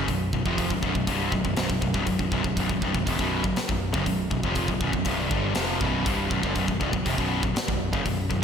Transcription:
0.08 B0 B1 F#2, kick, open hi-hat
0.33 B0 B1 F#2, kick
0.45 F1 F2 C3 F3, kick
0.58 kick, open hi-hat
0.70 B0 B1 F#2, kick
0.83 B0 B1 F#2, kick
0.95 B0 B1 F#2, kick
1.07 C1 C2 G2 C3, kick, open hi-hat
1.32 B0 B1 F#2, kick
1.44 B0 B1 F#2, kick
1.56 B0 B1 F#2, snare, open hi-hat
1.70 B0 B1 F#2, kick
1.81 B0 B1 F#2, kick
1.94 C1 C2 G2, kick
2.06 B0 B1 F#2, kick, open hi-hat
2.19 B0 B1 F#2, kick
2.31 B0 B1 F#2, kick
2.44 B0 B1 F#2, kick
2.56 B0 B1 F#2, kick, open hi-hat
2.69 B0 B1 F#2, kick
2.81 C1 C2 G2, kick
2.93 B0 B1 F#2, kick
3.06 F1 F2 C3, kick, open hi-hat
3.18 B0 B1 F#2 B2, kick
3.44 B0 B1 F#2, kick
3.56 muted distorted electric guitar stroke, muted picked electric bass stroke, snare, open hi-hat
3.69 B0 B1 F#2, kick
3.94 F#1 F#2 C#3, kick
4.06 B0 B1 F#2, kick, open hi-hat
4.31 B0 B1 F#2, kick
4.43 F1 F2 C3 F3, kick
4.55 kick, open hi-hat
4.68 B0 B1 F#2, kick
4.81 B0 B1 F#2, kick
4.93 B0 B1 F#2, kick
5.05 C1 C2 G2 C3, kick, open hi-hat
5.31 G1 G2 D3 G3, kick
5.55 F1 F2 C3 F3, snare, open hi-hat
5.81 B0 B1 F#2 B2, kick
6.05 C1 C2 G2 C3, kick, open hi-hat
6.31 B0 B1 F#2, kick
6.43 G1 G2 D3, kick
6.56 B0 B1 F#2, kick, open hi-hat
6.68 B0 B1 F#2, kick
6.81 C1 C2 G2, kick
6.93 B0 B1 F#2, kick
7.05 F1 F2 C3, kick, open hi-hat
7.17 B0 B1 F#2 B2, kick
7.43 B0 B1 F#2, kick
7.55 muted distorted electric guitar stroke, muted picked electric bass stroke, snare, open hi-hat
7.68 B0 B1 F#2, kick
7.92 F#1 F#2 C#3, kick
8.05 B0 B1 F#2, kick, open hi-hat
8.30 B0 B1 F#2, kick

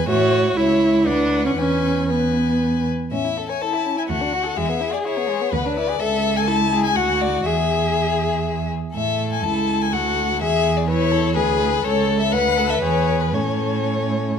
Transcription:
0.08 A2 F#4 C#5 E5
0.57 C#2 E4 C#5 E5
1.06 D2 D4 B4 F#5
1.46 C#4
1.58 E2 C#4 B4 G#5
2.09 B3 B4 G#5
3.12 A2 C#4 E5
3.24 E4
3.37 A4
3.49 C#5 G#5
3.61 E4 A4 A5
3.73 E4
3.86 C#4
3.96 E4 G#5
4.09 D2 A3 F#4 F#5
4.21 D4
4.33 F#4
4.45 A4
4.57 E2 G#3 G#4 E5
4.69 B3
4.80 E4
4.93 G#4 D5
5.04 E4 C#5
5.17 B3
5.29 G#3
5.41 B3
5.53 D2 B3 B4
5.65 D4
5.76 E4 D5
5.88 G#4
6.00 C#2 A4 E5
6.36 G#5
6.47 E4 A4 A5
6.72 G#4
6.84 G#5
6.96 D2 F#4 F#5
7.21 D5
7.46 E2 G#4 E5
8.95 A2 A4 E5
9.32 G#5
9.44 C#2 E4 A5
9.81 G#5
9.93 D2 F#4 A4 F#5
10.41 E2 G#4 E5
10.77 D5
10.87 E4 B4 C#5
11.12 A4
11.35 D2 G#4 B4
11.84 C#2 A4 C#5
12.20 E5
12.32 D2 B4 F#5
12.57 A4
12.70 E5
12.82 E2 G#4 C#5
13.21 B4
13.34 A2 C#4 A4 C#5

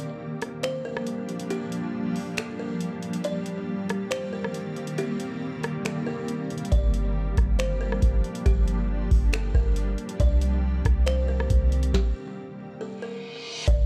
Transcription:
Already playing: F3 G3 A#3 D4 G4 D5
0.42 cross-stick, closed hi-hat
0.63 C5, finger snap, closed hi-hat
0.85 A#4
0.97 cross-stick
1.07 closed hi-hat
1.29 closed hi-hat
1.40 closed hi-hat
1.50 G4, closed hi-hat
1.72 closed hi-hat
2.16 open hi-hat
2.37 A4, finger snap, closed hi-hat
2.59 A#4
2.81 closed hi-hat
3.03 closed hi-hat
3.13 closed hi-hat
3.24 D#3 A#3 C4 D5, closed hi-hat
3.46 closed hi-hat
3.89 cross-stick, closed hi-hat
4.11 C5, finger snap, closed hi-hat
4.33 A#4
4.44 cross-stick
4.54 closed hi-hat
4.76 closed hi-hat
4.87 closed hi-hat
4.98 G4, closed hi-hat
5.20 closed hi-hat
5.63 cross-stick, closed hi-hat
5.85 A4, finger snap, closed hi-hat
6.07 A#4
6.28 closed hi-hat
6.50 closed hi-hat
6.58 closed hi-hat
6.65 closed hi-hat
6.72 G1 F3 D4 D5, kick, closed hi-hat
6.94 closed hi-hat
7.37 G1, kick, cross-stick, closed hi-hat
7.59 C5, finger snap, closed hi-hat
7.81 A#4
7.92 cross-stick
8.02 G1, kick, closed hi-hat
8.24 closed hi-hat
8.35 closed hi-hat
8.46 G1 G4, kick, closed hi-hat
8.68 closed hi-hat
9.11 G1, kick, open hi-hat
9.33 A4, finger snap, closed hi-hat
9.54 G1 A#4, kick
9.76 closed hi-hat
9.98 closed hi-hat
10.09 closed hi-hat
10.20 C2 D#3 G3 C4 G4 D5, kick, closed hi-hat
10.41 closed hi-hat
10.85 C2, kick, cross-stick, closed hi-hat
11.06 C5, finger snap, closed hi-hat
11.28 A#4
11.40 cross-stick
11.50 C2, kick, closed hi-hat
11.72 closed hi-hat
11.83 closed hi-hat
11.94 G4, kick, snare
12.81 A4, reverse cymbal
13.02 A#4
13.68 G1 D5, kick, closed hi-hat

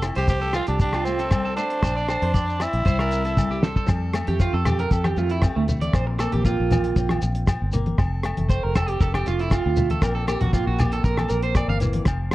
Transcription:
Already playing: F1 F3 A3 C4 C5
0.02 E4, cross-stick, closed hi-hat, low agogo, shekere
0.15 C2 G4 C5, closed hi-hat
0.28 C4 G4, kick, closed hi-hat, shekere
0.41 A4, shekere
0.53 C4 F4, cross-stick, closed hi-hat, low agogo, shekere
0.67 C2 D4 G4, closed hi-hat, shekere
0.79 D4 G4, kick, closed hi-hat, shekere
0.93 F4, cross-stick, low agogo
1.05 A3 C4, closed hi-hat, shekere
1.19 A4, closed hi-hat, shekere
1.31 G3, kick, cross-stick, closed hi-hat, low agogo, shekere
1.45 A4
1.56 A3 D4 C5, closed hi-hat, shekere
1.70 closed hi-hat
1.82 A#1 C5, muted steel-string acoustic guitar stroke, kick, cross-stick, closed hi-hat, low agogo, shekere
1.96 D5, shekere
2.08 A4 C5, cross-stick, closed hi-hat, low agogo, shekere
2.22 F2 C5, closed hi-hat
2.34 C4 D5, kick, closed hi-hat, shekere
2.49 shekere
2.60 C4 E4, cross-stick, closed hi-hat, low agogo, shekere
2.73 A#1, closed hi-hat
2.85 C2 C3 G3 C5, kick, closed hi-hat, shekere
2.99 A#4, cross-stick, low agogo, shekere
3.11 G3, closed hi-hat, shekere
3.25 A4, closed hi-hat, shekere
3.37 G3, kick, high tom, low agogo, shekere
3.51 G4, shekere
3.63 A4 C5, snare, shekere
3.76 A4, kick, shekere
3.86 F2 F3 A4, kick, cross-stick, closed hi-hat, low agogo, shekere
4.13 A3, cross-stick, closed hi-hat, low agogo, shekere
4.27 F2 G4, closed hi-hat, high conga
4.40 C4 F4, kick, closed hi-hat, shekere
4.53 F2 A4
4.65 C4 G4, cross-stick, closed hi-hat, high conga, low conga, low agogo, shekere
4.79 A#4, closed hi-hat
4.91 F2 G4 A4, kick, closed hi-hat, shekere
5.04 G4, cross-stick, high conga, low agogo
5.16 F2 A3 F4, closed hi-hat, shekere
5.30 E4, closed hi-hat
5.42 C4, kick, cross-stick, closed hi-hat, low agogo, shekere
5.56 D2 A3
5.68 A3, closed hi-hat, low conga, shekere
5.81 D5, closed hi-hat, high conga
5.93 A#1 A#2 F4 C5, kick, cross-stick, closed hi-hat, low agogo, shekere
6.07 muted clean electric guitar stroke
6.19 A#3 A4, cross-stick, closed hi-hat, low agogo, shekere
6.32 A#1 G4, closed hi-hat, high conga
6.45 C4 F4, kick, closed hi-hat, shekere
6.60 A#1
6.71 C4, closed hi-hat, high conga, low conga, low agogo, shekere
6.84 closed hi-hat
6.96 A#1 C4, kick, closed hi-hat, shekere
7.09 cross-stick, high conga, low agogo
7.22 A#1, closed hi-hat, shekere
7.35 closed hi-hat
7.47 C4, kick, cross-stick, closed hi-hat, low agogo, shekere
7.62 G1
7.72 A#3, closed hi-hat, low conga, shekere
7.86 closed hi-hat, high conga
7.98 F1 A4, muted steel-string acoustic guitar stroke, kick, cross-stick, closed hi-hat, low agogo, shekere
8.23 A3, cross-stick, closed hi-hat, low agogo
8.37 F1, closed hi-hat, high conga
8.49 C4 C5, kick, closed hi-hat, shekere
8.63 F1 A#4
8.75 G4 A4, cross-stick, closed hi-hat, high conga, low conga, low agogo, shekere
8.88 G4, closed hi-hat
9.01 F1 G4 A4, kick, closed hi-hat, shekere
9.14 G4, cross-stick, high conga, low agogo
9.26 F1 A3 F4, closed hi-hat, shekere
9.39 E4, closed hi-hat
9.50 F4, muted steel-string acoustic guitar stroke, kick, cross-stick, closed hi-hat, low agogo, shekere
9.66 D2
9.76 A3, closed hi-hat, low conga, shekere
9.90 A4, closed hi-hat, high conga
10.02 A#1 A#2 A#3 C4 F4 A#4, kick, cross-stick, closed hi-hat, low agogo, shekere
10.15 A4
10.27 A#3 G4, cross-stick, closed hi-hat, low agogo, shekere
10.41 A#1 F#4, closed hi-hat, high conga, low conga
10.53 C4 F4, kick, closed hi-hat, shekere
10.67 A#1 F#4
10.78 F4 G4, closed hi-hat, high conga, low conga, low agogo, shekere
10.92 A4, closed hi-hat
11.03 A#1 F4 A#4, kick, closed hi-hat, shekere
11.17 A4, cross-stick, high conga, low agogo
11.28 A#1 A#3 A#4, closed hi-hat, shekere
11.42 C5, closed hi-hat
11.55 D5, kick, cross-stick, closed hi-hat, low agogo, shekere
11.68 G1 F5, high conga
11.80 E3, closed hi-hat, low conga, shekere
11.93 closed hi-hat, high conga
12.05 F1 F3, muted steel-string acoustic guitar stroke, kick, cross-stick, closed hi-hat, low agogo, shekere
12.31 A3, cross-stick, closed hi-hat

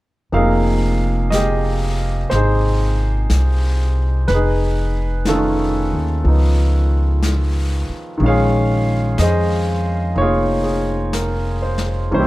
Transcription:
0.32 F1 C3 F3 A#3 D#4 A#4 F5, brush sweep
0.36 G#4
1.30 G4 D#5, brush sweep, snare, hi-hat pedal
1.35 G#4
2.30 G#1 C5, brush sweep, snare
2.35 D#4 G#4
3.30 C2, brush sweep, snare, hi-hat pedal
4.28 F1 B4, brush sweep, snare
4.34 D#4 G#4
5.25 D#3 A3 C#4 F4 A4, brush sweep, snare, hi-hat pedal
5.34 C#4 D#4
5.93 D#2
6.24 C#2 F3 B3 D#4, brush sweep
7.22 brush sweep, snare, hi-hat pedal
7.89 muted upright bass stroke
8.18 A#1 D#3 G#3 C#4, brush sweep
8.24 F4 F5
8.28 G#4 C#5
9.18 F2 G#4 C5 D#5, brush sweep, snare, hi-hat pedal
10.15 F1 A#3 D#4 F4 C#5, brush sweep
10.21 F4 G#4
10.63 G#4
11.13 A#4, brush sweep, snare, hi-hat pedal
11.62 C5
11.78 snare
12.11 C2 E3 G3 A#3 C#4 C5, brush sweep
12.19 E4 G4

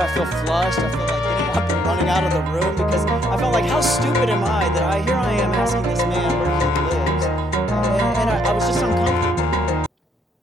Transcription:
Already playing: D#2 D#3 D#4 A#4 C#5
0.01 high bongo, high conga, high timbale, maracas
0.16 F#3 F#4 A#4, high bongo, high conga, high timbale, claves, maracas
0.31 A#1 D#4 B4 D#5, high timbale, maracas
0.46 A#4 C#5, high bongo, high conga, maracas
0.62 A#3 A#4 C#5, high bongo, high conga, high timbale, claves, maracas
0.77 A#1, high bongo, low bongo, high conga, low timbale, maracas
0.92 D3 D4 A#4 D5, high bongo, high conga, high timbale, maracas
1.08 high bongo, high conga, high timbale, claves, maracas
1.23 G#3 A#3 G#4, high bongo, high conga, maracas
1.39 D4, high bongo, high conga, high timbale, maracas
1.54 F2 F3 A#3 F4, high conga, high timbale, maracas
1.69 D3 A#3 D4, high bongo, high conga, high timbale, claves, maracas
1.84 F2 G#3 G#4, high bongo, high conga, low timbale, maracas
2.00 D#2 D4, high bongo, low bongo, high conga, low timbale, maracas
2.15 D#4 D#5, high bongo, high conga, low timbale, claves, maracas
2.30 D#3 D#4 D#5, cowbell, high conga, maracas
2.46 high conga, low agogo
2.61 F#2 F#3 F#4 A#4, cowbell, high conga, low agogo, claves, maracas
2.77 D#2 G#2 G#3, cowbell, maracas
2.91 F#3 F#4 A#4, cowbell, high conga, low agogo, maracas
3.07 A#2 F#3 A#3 F#4 A#4, cowbell, high conga, low agogo, claves
3.22 A#1 A#2 A#3, cowbell, high conga, low timbale, low agogo, maracas
3.38 D3 F3 D4 F4 D5, cowbell, high conga, maracas
3.53 cowbell, low agogo, claves, maracas
3.68 D3 F3 F4 G#4, high conga, maracas
3.84 D3 D4 D5, cowbell, high conga, low agogo, maracas
3.99 A#2 F3 F4 G#4, high conga, maracas
4.15 D3, cowbell, high conga, low conga, low agogo, claves, maracas
4.30 D3 F3 F4 G#4, low agogo
4.45 D#2 A#2, cowbell, high conga, maracas
4.61 F#3 F#4 A#4, cowbell, high conga, low agogo, claves, maracas
4.76 D#3 D#4 D#5, cowbell, high conga, maracas
4.92 high conga, low agogo, maracas
5.07 F#2 F#3 F#4 A#4, cowbell, high conga, low agogo, claves, maracas
5.22 A#1 G#2 G#3, cowbell, high conga, maracas
5.38 F#3 F#4 A#4, cowbell, high conga, low agogo, maracas
5.53 A#2 F#3 A#3 F#4 A#4, cowbell, low agogo, claves
5.68 A#1 A#2 A#3, cowbell, high conga, low agogo, maracas
5.84 D3 F3 D4 F4 D5, cowbell, maracas
5.99 cowbell, high conga, low agogo, claves, maracas
6.14 A#2 F3 F4 G#4, high conga, maracas
6.23 A#2
6.29 D3 D4 D5, cowbell, high conga, low agogo, maracas
6.44 D2 D3 F3 F4 G#4, high conga, maracas
6.60 D3, cowbell, high conga, low conga, low agogo, claves, maracas
6.76 F3 F4 G#4, high bongo, high conga, low agogo
6.91 D#2 A#2, cowbell, high conga, maracas
7.06 F#3 F#4 A#4, cowbell, low bongo, high conga, low agogo, claves, maracas
7.22 D#3 D#4 D#5, cowbell, high conga, maracas
7.38 high conga, low agogo
7.52 F#2 F#3 F#4 A#4, cowbell, high conga, low agogo, claves, maracas
7.68 A#1 G#2 G#3, cowbell, high conga, maracas
7.83 F#3 F#4 A#4, cowbell, low agogo, maracas
7.99 A#2 F#3 A#3 F#4 A#4, cowbell, high conga, low agogo, claves
8.14 A#1 A#2 A#3, cowbell, high conga, low agogo, maracas
8.28 D3 F3 D4 F4 D5, cowbell, high conga, maracas
8.45 cowbell, high conga, low agogo, claves, maracas
8.60 G#2 F3 F4 G#4, high conga, maracas
8.75 A#2 D3 D4 D5, cowbell, high conga, low agogo, maracas
8.90 F2 F3 F4 G#4, high conga, maracas
9.06 D3, cowbell, high conga, low conga, low agogo, claves, maracas
9.21 D3 F3 F4 G#4, high conga, low conga, low agogo, maracas
9.37 D#2 A#2, cowbell, high conga, maracas
9.52 F#3 F#4 A#4, cowbell, high conga, low agogo, claves, maracas
9.68 D#3 D#4 D#5, cowbell, high conga, maracas

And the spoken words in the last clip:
I feel flushed. I feel like getting up and running out of the room because I felt like, How stupid am I that I, here I am asking this man where he lives? I, and, and I, I was just uncomfortable.